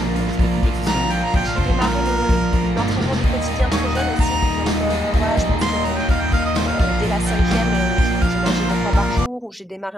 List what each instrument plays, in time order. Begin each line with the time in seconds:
Already playing: picked electric bass A#1, steel-string acoustic guitar A#2 D3 F3 A#3 D4 A#4, overdriven electric guitar A#2 F3 A#3 D4 F4, tonewheel organ D4 F4 A#4
0.14 steel-string acoustic guitar F3 A#3 D4 A#4, overdriven electric guitar F4, open hi-hat
0.27 snare
0.37 picked electric bass A#1, steel-string acoustic guitar F3 A#3 D4 A#4, kick, open hi-hat
0.41 overdriven electric guitar F4
0.61 picked electric bass A#1, steel-string acoustic guitar F3 A#3 D4 A#4, overdriven electric guitar F4, kick, open hi-hat
0.66 overdriven electric guitar A#2
0.85 steel-string acoustic guitar A#2 D3 F3 A#3 D4 A#4, harmonica A#5, snare, open hi-hat
0.90 overdriven electric guitar F4
1.09 overdriven electric guitar A#2 F4, steel-string acoustic guitar F3 A#3 D4 A#4, harmonica G5, open hi-hat
1.24 harmonica A#5
1.32 picked electric bass A#1, steel-string acoustic guitar A#2 D3 F3 A#3 D4 A#4, kick, open hi-hat
1.36 overdriven electric guitar F4, harmonica G5
1.47 harmonica F5
1.56 picked electric bass F1, steel-string acoustic guitar F3 A#3 D4 A#4, overdriven electric guitar F4, harmonica C5, kick, open hi-hat
1.70 picked electric bass A#1, kick
1.80 steel-string acoustic guitar A#2 D3 F3 A#3 D4 A#4, overdriven electric guitar F4, harmonica A#4, snare, open hi-hat
2.03 steel-string acoustic guitar F3 A#3 D4 A#4, overdriven electric guitar F4, open hi-hat
2.27 picked electric bass A#1, steel-string acoustic guitar F3 A#3 D4 A#4, kick, open hi-hat
2.32 overdriven electric guitar F4
2.51 picked electric bass A#1, steel-string acoustic guitar F3 A#3 D4 A#4, overdriven electric guitar F4, kick, open hi-hat
2.56 overdriven electric guitar A#2
2.75 picked electric bass G1, steel-string acoustic guitar A#2 D3 F3 A#3 D4 A#4, overdriven electric guitar F4, snare
2.89 snare
2.99 picked electric bass F1, steel-string acoustic guitar F3 A#3 D4 A#4, overdriven electric guitar F4, snare
3.12 snare
3.23 picked electric bass D#1, overdriven electric guitar D#2 A#2, steel-string acoustic guitar D#3 G3 A#3 D#4 A#4, tonewheel organ D#4 G4 A#4, kick, open hi-hat, tambourine
3.47 overdriven electric guitar D#3 G3, steel-string acoustic guitar D#4 A#4, open hi-hat, tambourine
3.51 steel-string acoustic guitar A#3
3.59 picked electric bass D#1, kick
3.70 overdriven electric guitar D#2 A#2, steel-string acoustic guitar D#3 G3 A#3 D#4 A#4, harmonica C#5, snare, open hi-hat, tambourine
3.85 harmonica D#5
3.95 overdriven electric guitar D#3 G3, steel-string acoustic guitar A#3 D#4 A#4, harmonica F#5, open hi-hat, tambourine
4.18 picked electric bass D#1, overdriven electric guitar D#3, steel-string acoustic guitar G3 A#3 D#4 A#4, harmonica A#5, kick, open hi-hat, tambourine
4.42 picked electric bass D#1, overdriven electric guitar D#2 A#2 D#3 G3, steel-string acoustic guitar A#3 D#4 A#4, kick, open hi-hat, tambourine
4.65 steel-string acoustic guitar D#3 G3 A#3 D#4 A#4, snare, open hi-hat, tambourine
4.89 overdriven electric guitar D#2 A#2 D#3 G3, steel-string acoustic guitar A#3 D#4 A#4, open hi-hat, tambourine
5.13 picked electric bass D#1, overdriven electric guitar D#2 A#2, steel-string acoustic guitar D#3 G3 A#3 D#4 A#4, kick, open hi-hat, tambourine
5.36 picked electric bass A#1, overdriven electric guitar D#3 G3, steel-string acoustic guitar A#3 D#4 A#4, kick, open hi-hat, tambourine
5.49 picked electric bass D#1, kick
5.59 overdriven electric guitar D#2 A#2, steel-string acoustic guitar D#3 G3 A#3 D#4 A#4, harmonica C6, snare, open hi-hat, tambourine
5.83 overdriven electric guitar D#3 G3 A#3 D#4, steel-string acoustic guitar A#4, harmonica A#5, open hi-hat, tambourine
5.88 steel-string acoustic guitar A#3
5.97 harmonica G5, snare
6.08 picked electric bass D#1, overdriven electric guitar D#3, steel-string acoustic guitar G3 A#3 D#4 A#4, harmonica F5, kick, open hi-hat, tambourine
6.21 harmonica G5
6.32 picked electric bass D#1, overdriven electric guitar D#2 A#2 D#3 G3, steel-string acoustic guitar A#3 D#4 A#4, harmonica F5, kick, open hi-hat, tambourine
6.45 harmonica D#5
6.55 steel-string acoustic guitar D#3 G3 A#3 D#4 A#4, harmonica C5, snare, open hi-hat, tambourine
6.67 harmonica F5
6.77 picked electric bass A#1, overdriven electric guitar A#2 F3 A#3 F4, tonewheel organ D4 F4 A#4, steel-string acoustic guitar A#4, harmonica F5, kick, open hi-hat, tambourine
6.81 steel-string acoustic guitar F3 A#3 D4, overdriven electric guitar F4
7.03 picked electric bass A#1, steel-string acoustic guitar A#2 D3 F3 A#3 D4 A#4, overdriven electric guitar F4, open hi-hat, tambourine
7.25 steel-string acoustic guitar A#3 D4 A#4, overdriven electric guitar F4, harmonica G5, open hi-hat, tambourine
7.30 steel-string acoustic guitar F3
7.39 picked electric bass A#1, kick
7.50 steel-string acoustic guitar A#2 D3 F3 A#3 D4 A#4, overdriven electric guitar F4, snare, open hi-hat, tambourine
7.73 steel-string acoustic guitar D4 A#4, overdriven electric guitar F4, open hi-hat, tambourine
7.77 steel-string acoustic guitar F3 A#3
7.98 picked electric bass A#1, steel-string acoustic guitar F3 A#3 D4, overdriven electric guitar F4, kick, open hi-hat, tambourine
8.02 steel-string acoustic guitar A#4
8.21 picked electric bass A#1, overdriven electric guitar A#2 F4, steel-string acoustic guitar D4 A#4, harmonica F5, kick, open hi-hat, tambourine
8.25 steel-string acoustic guitar F3 A#3
8.45 steel-string acoustic guitar A#2 D3 F3 A#3 D4 A#4, overdriven electric guitar F4, harmonica C5, snare, open hi-hat, tambourine
8.67 overdriven electric guitar A#2 F4, steel-string acoustic guitar A#3 D4 A#4, harmonica A#4, open hi-hat, tambourine
8.72 steel-string acoustic guitar F3
8.92 picked electric bass A#1, steel-string acoustic guitar A#2 D3 F3 A#3 D4 A#4, overdriven electric guitar F4, harmonica A#4, kick, open hi-hat, tambourine
9.15 picked electric bass F1, steel-string acoustic guitar A#3 D4, overdriven electric guitar F4, harmonica D5, kick, open hi-hat, tambourine